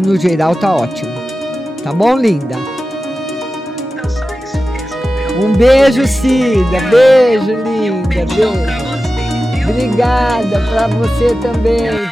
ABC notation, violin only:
X:1
M:4/4
L:1/8
Q:1/4=120
K:Ebm
V:1 name="Violin"
z2 d e4- e | z2 d e4- e | z2 B c4- c | z2 d e z4 |
z f3 g2 f2 | e4 d B2 z |]